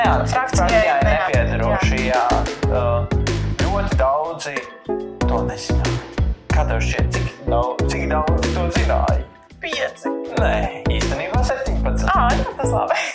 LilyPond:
<<
  \new Staff \with { instrumentName = "Synth stab" } { \time 4/4 \key a \lydian \tempo 4 = 93 <b cis' e' a'>8. <b cis' e' a'>16 r2 r8 <b cis' e' a'>16 r16 | <a cis' fis' gis'>8. <a cis' fis' gis'>16 r2 r8 <a cis' fis' gis'>16 r16 | <b dis' fis' b'>8. <b dis' fis' b'>16 r2 r8 <b dis' fis' b'>16 r16 | <cis' e' gis' b'>8. <cis' e' gis' b'>16 r2 r8 <cis' e' gis' b'>16 r16 |
<cis' e' a' b'>8. <cis' e' a' b'>16 r2 r8 <cis' e' a' b'>16 r16 | }
  \new Staff \with { instrumentName = "Analog synth bass" } { \clef bass \time 4/4 \key a \lydian a,,8 r16 a,,8 r16 gis,,16 r16 a,,8. a,,8 r16 a,,16 r16 | fis,,8. gis,,8. fis,,8 r2 | b,,8 r16 b,,8 r16 a,,16 r16 b,,8. b,,8 r16 b,,16 r16 | cis,8. dis,8. cis,8 r2 |
a,,8 r16 a,,8 r16 gis,,16 r16 a,,8. a,,8 r16 a,,16 r16 | }
  \new DrumStaff \with { instrumentName = "Drums" } \drummode { \time 4/4 <hh bd>8. bd16 <hh sn>8 bd8 <hh bd>8. bd16 <hh sn>16 sn16 sn16 sn16 | <hh bd>8. bd16 <hh sn>8 <bd sn>8 <hh bd>4 <hh ss>4 | <hh bd>8. bd16 <hh sn>8 bd8 <hh bd>8. bd16 <hh ss sn>4 | <hh bd>8. bd16 <hh sn>8 <bd sn>8 <hh bd>4 <hh ss>4 |
<hh bd>8. bd16 <hh sn>8 bd8 hh4 <hh sn>4 | }
>>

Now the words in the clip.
Neatkarīgi frakcijai neat- nepiedaroši. Jā. Uh, ļoti daudzi to nezināja. Kā tev šķiet, cik daudz, cik daudzi to zināja? Pieci. Nē, īstenībā 17. Ā, nu, tas labi.